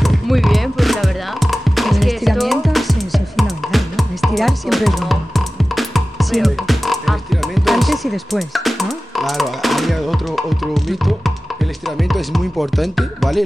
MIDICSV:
0, 0, Header, 1, 3, 480
1, 0, Start_track
1, 0, Tempo, 491803
1, 53, Time_signature, 4, 2, 24, 8
1, 13059, End_track
2, 0, Start_track
2, 0, Title_t, "Percussion blips"
2, 52, Note_on_c, 9, 60, 47
2, 149, Note_off_c, 9, 60, 0
2, 427, Note_on_c, 9, 60, 49
2, 453, Note_off_c, 9, 60, 0
2, 453, Note_on_c, 9, 60, 40
2, 480, Note_off_c, 9, 60, 0
2, 480, Note_on_c, 9, 60, 32
2, 506, Note_off_c, 9, 60, 0
2, 506, Note_on_c, 9, 60, 28
2, 532, Note_off_c, 9, 60, 0
2, 532, Note_on_c, 9, 60, 21
2, 566, Note_off_c, 9, 60, 0
2, 566, Note_on_c, 9, 60, 17
2, 599, Note_off_c, 9, 60, 0
2, 599, Note_on_c, 9, 60, 14
2, 632, Note_off_c, 9, 60, 0
2, 632, Note_on_c, 9, 60, 12
2, 730, Note_off_c, 9, 60, 0
2, 906, Note_on_c, 9, 60, 50
2, 1004, Note_off_c, 9, 60, 0
2, 1252, Note_on_c, 9, 60, 21
2, 1297, Note_off_c, 9, 60, 0
2, 1297, Note_on_c, 9, 60, 25
2, 1332, Note_off_c, 9, 60, 0
2, 1332, Note_on_c, 9, 60, 28
2, 1386, Note_off_c, 9, 60, 0
2, 1386, Note_on_c, 9, 60, 33
2, 1413, Note_off_c, 9, 60, 0
2, 1413, Note_on_c, 9, 60, 37
2, 1458, Note_off_c, 9, 60, 0
2, 1458, Note_on_c, 9, 60, 42
2, 1493, Note_off_c, 9, 60, 0
2, 1493, Note_on_c, 9, 60, 73
2, 1591, Note_off_c, 9, 60, 0
2, 1733, Note_on_c, 9, 60, 22
2, 1759, Note_off_c, 9, 60, 0
2, 1759, Note_on_c, 9, 60, 27
2, 1787, Note_off_c, 9, 60, 0
2, 1787, Note_on_c, 9, 60, 33
2, 1813, Note_off_c, 9, 60, 0
2, 1813, Note_on_c, 9, 60, 37
2, 1840, Note_off_c, 9, 60, 0
2, 1840, Note_on_c, 9, 60, 41
2, 1937, Note_off_c, 9, 60, 0
2, 2213, Note_on_c, 9, 60, 52
2, 2310, Note_off_c, 9, 60, 0
2, 2454, Note_on_c, 9, 60, 70
2, 2552, Note_off_c, 9, 60, 0
2, 2693, Note_on_c, 9, 60, 50
2, 2791, Note_off_c, 9, 60, 0
2, 3068, Note_on_c, 9, 60, 52
2, 3166, Note_off_c, 9, 60, 0
2, 3308, Note_on_c, 9, 60, 73
2, 3405, Note_off_c, 9, 60, 0
2, 3548, Note_on_c, 9, 60, 50
2, 3646, Note_off_c, 9, 60, 0
2, 3893, Note_on_c, 9, 60, 52
2, 3991, Note_off_c, 9, 60, 0
2, 4134, Note_on_c, 9, 60, 79
2, 4232, Note_off_c, 9, 60, 0
2, 4373, Note_on_c, 9, 60, 49
2, 4471, Note_off_c, 9, 60, 0
2, 4748, Note_on_c, 9, 60, 50
2, 4818, Note_off_c, 9, 60, 0
2, 4818, Note_on_c, 9, 60, 41
2, 4899, Note_off_c, 9, 60, 0
2, 4899, Note_on_c, 9, 60, 33
2, 4988, Note_off_c, 9, 60, 0
2, 4988, Note_on_c, 9, 60, 78
2, 5086, Note_off_c, 9, 60, 0
2, 5228, Note_on_c, 9, 60, 47
2, 5254, Note_off_c, 9, 60, 0
2, 5254, Note_on_c, 9, 60, 38
2, 5281, Note_off_c, 9, 60, 0
2, 5281, Note_on_c, 9, 60, 32
2, 5307, Note_off_c, 9, 60, 0
2, 5307, Note_on_c, 9, 60, 25
2, 5405, Note_off_c, 9, 60, 0
2, 5573, Note_on_c, 9, 60, 51
2, 5671, Note_off_c, 9, 60, 0
2, 5813, Note_on_c, 9, 60, 79
2, 5911, Note_off_c, 9, 60, 0
2, 6054, Note_on_c, 9, 60, 52
2, 6152, Note_off_c, 9, 60, 0
2, 6428, Note_on_c, 9, 60, 52
2, 6525, Note_off_c, 9, 60, 0
2, 6667, Note_on_c, 9, 60, 35
2, 6688, Note_off_c, 9, 60, 0
2, 6688, Note_on_c, 9, 60, 44
2, 6710, Note_off_c, 9, 60, 0
2, 6710, Note_on_c, 9, 60, 51
2, 6731, Note_off_c, 9, 60, 0
2, 6731, Note_on_c, 9, 60, 60
2, 6752, Note_off_c, 9, 60, 0
2, 6752, Note_on_c, 9, 60, 71
2, 6849, Note_off_c, 9, 60, 0
2, 6907, Note_on_c, 9, 60, 56
2, 7005, Note_off_c, 9, 60, 0
2, 7253, Note_on_c, 9, 60, 54
2, 7350, Note_off_c, 9, 60, 0
2, 7493, Note_on_c, 9, 60, 74
2, 7526, Note_off_c, 9, 60, 0
2, 7526, Note_on_c, 9, 60, 61
2, 7560, Note_off_c, 9, 60, 0
2, 7560, Note_on_c, 9, 60, 51
2, 7593, Note_off_c, 9, 60, 0
2, 7593, Note_on_c, 9, 60, 41
2, 7627, Note_off_c, 9, 60, 0
2, 7627, Note_on_c, 9, 60, 36
2, 7654, Note_off_c, 9, 60, 0
2, 7654, Note_on_c, 9, 60, 29
2, 7680, Note_off_c, 9, 60, 0
2, 7680, Note_on_c, 9, 60, 24
2, 7707, Note_off_c, 9, 60, 0
2, 7707, Note_on_c, 9, 60, 20
2, 7732, Note_off_c, 9, 60, 0
2, 7732, Note_on_c, 9, 60, 55
2, 7830, Note_off_c, 9, 60, 0
2, 8347, Note_on_c, 9, 60, 82
2, 8445, Note_off_c, 9, 60, 0
2, 8587, Note_on_c, 9, 60, 55
2, 8685, Note_off_c, 9, 60, 0
2, 8933, Note_on_c, 9, 60, 50
2, 8960, Note_off_c, 9, 60, 0
2, 8960, Note_on_c, 9, 60, 42
2, 8987, Note_off_c, 9, 60, 0
2, 8987, Note_on_c, 9, 60, 35
2, 9014, Note_off_c, 9, 60, 0
2, 9014, Note_on_c, 9, 60, 27
2, 9040, Note_off_c, 9, 60, 0
2, 9040, Note_on_c, 9, 60, 23
2, 9138, Note_off_c, 9, 60, 0
2, 9172, Note_on_c, 9, 60, 81
2, 9270, Note_off_c, 9, 60, 0
2, 9412, Note_on_c, 9, 60, 25
2, 9439, Note_off_c, 9, 60, 0
2, 9439, Note_on_c, 9, 60, 30
2, 9465, Note_off_c, 9, 60, 0
2, 9465, Note_on_c, 9, 60, 37
2, 9492, Note_off_c, 9, 60, 0
2, 9492, Note_on_c, 9, 60, 39
2, 9519, Note_off_c, 9, 60, 0
2, 9519, Note_on_c, 9, 60, 46
2, 9617, Note_off_c, 9, 60, 0
2, 9892, Note_on_c, 9, 60, 49
2, 9990, Note_off_c, 9, 60, 0
2, 10131, Note_on_c, 9, 60, 77
2, 10229, Note_off_c, 9, 60, 0
2, 10372, Note_on_c, 9, 60, 50
2, 10469, Note_off_c, 9, 60, 0
2, 10747, Note_on_c, 9, 60, 51
2, 10845, Note_off_c, 9, 60, 0
2, 10987, Note_on_c, 9, 60, 72
2, 11084, Note_off_c, 9, 60, 0
2, 11227, Note_on_c, 9, 60, 51
2, 11324, Note_off_c, 9, 60, 0
2, 11573, Note_on_c, 9, 60, 49
2, 11670, Note_off_c, 9, 60, 0
2, 11813, Note_on_c, 9, 60, 75
2, 11911, Note_off_c, 9, 60, 0
2, 12054, Note_on_c, 9, 60, 48
2, 12151, Note_off_c, 9, 60, 0
2, 12668, Note_on_c, 9, 60, 75
2, 12766, Note_off_c, 9, 60, 0
2, 12908, Note_on_c, 9, 60, 48
2, 13006, Note_off_c, 9, 60, 0
2, 13059, End_track
3, 0, Start_track
3, 0, Title_t, "Drums"
3, 17, Note_on_c, 9, 36, 77
3, 52, Note_off_c, 9, 36, 0
3, 52, Note_on_c, 9, 36, 83
3, 52, Note_on_c, 9, 42, 49
3, 97, Note_off_c, 9, 36, 0
3, 97, Note_on_c, 9, 36, 96
3, 132, Note_off_c, 9, 36, 0
3, 132, Note_on_c, 9, 36, 103
3, 149, Note_off_c, 9, 42, 0
3, 230, Note_off_c, 9, 36, 0
3, 292, Note_on_c, 9, 36, 50
3, 337, Note_off_c, 9, 36, 0
3, 337, Note_on_c, 9, 36, 57
3, 372, Note_off_c, 9, 36, 0
3, 372, Note_on_c, 9, 36, 67
3, 426, Note_off_c, 9, 36, 0
3, 426, Note_on_c, 9, 36, 78
3, 452, Note_off_c, 9, 36, 0
3, 452, Note_on_c, 9, 36, 87
3, 497, Note_off_c, 9, 36, 0
3, 497, Note_on_c, 9, 36, 96
3, 532, Note_off_c, 9, 36, 0
3, 532, Note_on_c, 9, 36, 124
3, 532, Note_on_c, 9, 42, 49
3, 630, Note_off_c, 9, 36, 0
3, 630, Note_off_c, 9, 42, 0
3, 771, Note_on_c, 9, 38, 51
3, 772, Note_on_c, 9, 36, 115
3, 805, Note_off_c, 9, 38, 0
3, 805, Note_on_c, 9, 38, 70
3, 839, Note_off_c, 9, 38, 0
3, 839, Note_on_c, 9, 38, 84
3, 870, Note_off_c, 9, 36, 0
3, 872, Note_off_c, 9, 38, 0
3, 872, Note_on_c, 9, 38, 101
3, 906, Note_on_c, 9, 42, 65
3, 970, Note_off_c, 9, 38, 0
3, 1004, Note_off_c, 9, 42, 0
3, 1011, Note_on_c, 9, 42, 50
3, 1012, Note_on_c, 9, 36, 117
3, 1109, Note_off_c, 9, 42, 0
3, 1110, Note_off_c, 9, 36, 0
3, 1386, Note_on_c, 9, 42, 63
3, 1386, Note_on_c, 9, 82, 59
3, 1387, Note_on_c, 9, 36, 111
3, 1484, Note_off_c, 9, 36, 0
3, 1484, Note_off_c, 9, 42, 0
3, 1484, Note_off_c, 9, 82, 0
3, 1493, Note_on_c, 9, 42, 53
3, 1591, Note_off_c, 9, 42, 0
3, 1627, Note_on_c, 9, 36, 120
3, 1724, Note_off_c, 9, 36, 0
3, 1733, Note_on_c, 9, 38, 115
3, 1733, Note_on_c, 9, 82, 60
3, 1830, Note_off_c, 9, 38, 0
3, 1830, Note_off_c, 9, 82, 0
3, 1867, Note_on_c, 9, 36, 112
3, 1964, Note_off_c, 9, 36, 0
3, 1972, Note_on_c, 9, 36, 102
3, 1973, Note_on_c, 9, 42, 48
3, 2070, Note_off_c, 9, 36, 0
3, 2070, Note_off_c, 9, 42, 0
3, 2212, Note_on_c, 9, 36, 115
3, 2310, Note_off_c, 9, 36, 0
3, 2348, Note_on_c, 9, 42, 64
3, 2445, Note_off_c, 9, 42, 0
3, 2454, Note_on_c, 9, 42, 50
3, 2552, Note_off_c, 9, 42, 0
3, 2587, Note_on_c, 9, 36, 102
3, 2684, Note_off_c, 9, 36, 0
3, 2693, Note_on_c, 9, 38, 115
3, 2791, Note_off_c, 9, 38, 0
3, 2827, Note_on_c, 9, 36, 121
3, 2827, Note_on_c, 9, 42, 60
3, 2924, Note_off_c, 9, 36, 0
3, 2925, Note_off_c, 9, 42, 0
3, 2933, Note_on_c, 9, 42, 48
3, 3031, Note_off_c, 9, 42, 0
3, 3067, Note_on_c, 9, 36, 102
3, 3165, Note_off_c, 9, 36, 0
3, 3307, Note_on_c, 9, 36, 122
3, 3308, Note_on_c, 9, 42, 59
3, 3405, Note_off_c, 9, 36, 0
3, 3405, Note_off_c, 9, 42, 0
3, 3413, Note_on_c, 9, 42, 49
3, 3511, Note_off_c, 9, 42, 0
3, 3652, Note_on_c, 9, 36, 106
3, 3653, Note_on_c, 9, 38, 113
3, 3750, Note_off_c, 9, 36, 0
3, 3751, Note_off_c, 9, 38, 0
3, 3892, Note_on_c, 9, 36, 113
3, 3893, Note_on_c, 9, 42, 58
3, 3990, Note_off_c, 9, 36, 0
3, 3991, Note_off_c, 9, 42, 0
3, 4132, Note_on_c, 9, 36, 101
3, 4230, Note_off_c, 9, 36, 0
3, 4268, Note_on_c, 9, 42, 63
3, 4365, Note_off_c, 9, 42, 0
3, 4372, Note_on_c, 9, 36, 117
3, 4373, Note_on_c, 9, 42, 48
3, 4470, Note_off_c, 9, 36, 0
3, 4471, Note_off_c, 9, 42, 0
3, 4613, Note_on_c, 9, 38, 113
3, 4613, Note_on_c, 9, 82, 62
3, 4711, Note_off_c, 9, 38, 0
3, 4711, Note_off_c, 9, 82, 0
3, 4747, Note_on_c, 9, 36, 106
3, 4748, Note_on_c, 9, 42, 60
3, 4844, Note_off_c, 9, 36, 0
3, 4845, Note_off_c, 9, 42, 0
3, 4853, Note_on_c, 9, 42, 49
3, 4951, Note_off_c, 9, 42, 0
3, 4987, Note_on_c, 9, 36, 109
3, 5084, Note_off_c, 9, 36, 0
3, 5227, Note_on_c, 9, 36, 102
3, 5228, Note_on_c, 9, 42, 59
3, 5325, Note_off_c, 9, 36, 0
3, 5326, Note_off_c, 9, 42, 0
3, 5333, Note_on_c, 9, 42, 51
3, 5431, Note_off_c, 9, 42, 0
3, 5467, Note_on_c, 9, 36, 114
3, 5565, Note_off_c, 9, 36, 0
3, 5640, Note_on_c, 9, 38, 108
3, 5708, Note_on_c, 9, 42, 64
3, 5738, Note_off_c, 9, 38, 0
3, 5805, Note_off_c, 9, 42, 0
3, 5813, Note_on_c, 9, 36, 104
3, 5813, Note_on_c, 9, 42, 50
3, 5910, Note_off_c, 9, 36, 0
3, 5911, Note_off_c, 9, 42, 0
3, 6053, Note_on_c, 9, 36, 108
3, 6150, Note_off_c, 9, 36, 0
3, 6188, Note_on_c, 9, 42, 67
3, 6285, Note_off_c, 9, 42, 0
3, 6293, Note_on_c, 9, 36, 106
3, 6293, Note_on_c, 9, 42, 53
3, 6390, Note_off_c, 9, 36, 0
3, 6391, Note_off_c, 9, 42, 0
3, 6533, Note_on_c, 9, 36, 116
3, 6534, Note_on_c, 9, 38, 113
3, 6630, Note_off_c, 9, 36, 0
3, 6631, Note_off_c, 9, 38, 0
3, 6667, Note_on_c, 9, 42, 63
3, 6765, Note_off_c, 9, 42, 0
3, 6773, Note_on_c, 9, 42, 52
3, 6870, Note_off_c, 9, 42, 0
3, 6907, Note_on_c, 9, 36, 100
3, 7005, Note_off_c, 9, 36, 0
3, 7147, Note_on_c, 9, 36, 113
3, 7244, Note_off_c, 9, 36, 0
3, 7253, Note_on_c, 9, 42, 52
3, 7350, Note_off_c, 9, 42, 0
3, 7387, Note_on_c, 9, 36, 102
3, 7484, Note_off_c, 9, 36, 0
3, 7493, Note_on_c, 9, 38, 108
3, 7591, Note_off_c, 9, 38, 0
3, 7627, Note_on_c, 9, 36, 116
3, 7627, Note_on_c, 9, 42, 66
3, 7724, Note_off_c, 9, 36, 0
3, 7725, Note_off_c, 9, 42, 0
3, 7732, Note_on_c, 9, 42, 51
3, 7830, Note_off_c, 9, 42, 0
3, 8107, Note_on_c, 9, 42, 70
3, 8204, Note_off_c, 9, 42, 0
3, 8212, Note_on_c, 9, 42, 53
3, 8310, Note_off_c, 9, 42, 0
3, 8453, Note_on_c, 9, 38, 112
3, 8453, Note_on_c, 9, 82, 58
3, 8551, Note_off_c, 9, 38, 0
3, 8551, Note_off_c, 9, 82, 0
3, 8587, Note_on_c, 9, 42, 68
3, 8685, Note_off_c, 9, 42, 0
3, 8693, Note_on_c, 9, 42, 53
3, 8791, Note_off_c, 9, 42, 0
3, 9067, Note_on_c, 9, 42, 60
3, 9067, Note_on_c, 9, 82, 57
3, 9119, Note_off_c, 9, 42, 0
3, 9119, Note_on_c, 9, 42, 53
3, 9165, Note_off_c, 9, 82, 0
3, 9172, Note_off_c, 9, 42, 0
3, 9172, Note_on_c, 9, 37, 62
3, 9172, Note_on_c, 9, 42, 53
3, 9240, Note_off_c, 9, 42, 0
3, 9240, Note_on_c, 9, 42, 36
3, 9270, Note_off_c, 9, 37, 0
3, 9307, Note_on_c, 9, 37, 60
3, 9338, Note_off_c, 9, 42, 0
3, 9405, Note_off_c, 9, 37, 0
3, 9412, Note_on_c, 9, 37, 85
3, 9412, Note_on_c, 9, 38, 109
3, 9412, Note_on_c, 9, 82, 59
3, 9479, Note_off_c, 9, 38, 0
3, 9479, Note_on_c, 9, 38, 89
3, 9510, Note_off_c, 9, 37, 0
3, 9510, Note_off_c, 9, 82, 0
3, 9546, Note_off_c, 9, 38, 0
3, 9546, Note_on_c, 9, 37, 87
3, 9546, Note_on_c, 9, 38, 76
3, 9546, Note_on_c, 9, 42, 68
3, 9600, Note_off_c, 9, 38, 0
3, 9600, Note_on_c, 9, 38, 61
3, 9644, Note_off_c, 9, 37, 0
3, 9644, Note_off_c, 9, 42, 0
3, 9652, Note_on_c, 9, 36, 96
3, 9653, Note_on_c, 9, 42, 48
3, 9697, Note_off_c, 9, 38, 0
3, 9750, Note_off_c, 9, 36, 0
3, 9750, Note_off_c, 9, 42, 0
3, 9892, Note_on_c, 9, 36, 109
3, 9990, Note_off_c, 9, 36, 0
3, 10026, Note_on_c, 9, 42, 65
3, 10124, Note_off_c, 9, 42, 0
3, 10131, Note_on_c, 9, 42, 48
3, 10229, Note_off_c, 9, 42, 0
3, 10267, Note_on_c, 9, 36, 93
3, 10364, Note_off_c, 9, 36, 0
3, 10506, Note_on_c, 9, 36, 110
3, 10506, Note_on_c, 9, 42, 60
3, 10533, Note_off_c, 9, 42, 0
3, 10533, Note_on_c, 9, 42, 49
3, 10560, Note_off_c, 9, 42, 0
3, 10560, Note_on_c, 9, 42, 40
3, 10586, Note_off_c, 9, 42, 0
3, 10586, Note_on_c, 9, 42, 32
3, 10604, Note_off_c, 9, 36, 0
3, 10614, Note_off_c, 9, 42, 0
3, 10614, Note_on_c, 9, 42, 50
3, 10647, Note_off_c, 9, 42, 0
3, 10647, Note_on_c, 9, 42, 21
3, 10680, Note_off_c, 9, 42, 0
3, 10680, Note_on_c, 9, 42, 17
3, 10714, Note_off_c, 9, 42, 0
3, 10714, Note_on_c, 9, 42, 15
3, 10746, Note_on_c, 9, 36, 43
3, 10768, Note_off_c, 9, 36, 0
3, 10768, Note_on_c, 9, 36, 52
3, 10789, Note_off_c, 9, 36, 0
3, 10789, Note_on_c, 9, 36, 62
3, 10810, Note_off_c, 9, 36, 0
3, 10810, Note_on_c, 9, 36, 70
3, 10812, Note_off_c, 9, 42, 0
3, 10831, Note_off_c, 9, 36, 0
3, 10831, Note_on_c, 9, 36, 78
3, 10928, Note_off_c, 9, 36, 0
3, 10986, Note_on_c, 9, 36, 112
3, 10987, Note_on_c, 9, 42, 62
3, 11084, Note_off_c, 9, 36, 0
3, 11084, Note_off_c, 9, 42, 0
3, 11093, Note_on_c, 9, 42, 50
3, 11191, Note_off_c, 9, 42, 0
3, 11332, Note_on_c, 9, 36, 96
3, 11430, Note_off_c, 9, 36, 0
3, 11467, Note_on_c, 9, 42, 67
3, 11565, Note_off_c, 9, 42, 0
3, 11573, Note_on_c, 9, 42, 49
3, 11670, Note_off_c, 9, 42, 0
3, 11706, Note_on_c, 9, 36, 122
3, 11804, Note_off_c, 9, 36, 0
3, 11812, Note_on_c, 9, 36, 101
3, 11910, Note_off_c, 9, 36, 0
3, 11947, Note_on_c, 9, 42, 66
3, 12045, Note_off_c, 9, 42, 0
3, 12052, Note_on_c, 9, 36, 117
3, 12054, Note_on_c, 9, 42, 50
3, 12150, Note_off_c, 9, 36, 0
3, 12151, Note_off_c, 9, 42, 0
3, 12427, Note_on_c, 9, 36, 101
3, 12524, Note_off_c, 9, 36, 0
3, 12533, Note_on_c, 9, 42, 51
3, 12631, Note_off_c, 9, 42, 0
3, 12667, Note_on_c, 9, 36, 112
3, 12764, Note_off_c, 9, 36, 0
3, 12907, Note_on_c, 9, 36, 104
3, 12908, Note_on_c, 9, 42, 63
3, 13004, Note_off_c, 9, 36, 0
3, 13006, Note_off_c, 9, 42, 0
3, 13014, Note_on_c, 9, 42, 52
3, 13059, Note_off_c, 9, 42, 0
3, 13059, End_track
0, 0, End_of_file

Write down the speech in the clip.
muy bien, porque la verdad es del que estiramiento, esto, eso es fundamental, ¿no? Estirar pues, siempre pues, es no, bueno. mm, mm, Siempre. El Ah, estiramiento Antes es... y después, ¿no? Claro, hay otro, otro mito. El estiramiento es muy importante, ¿vale?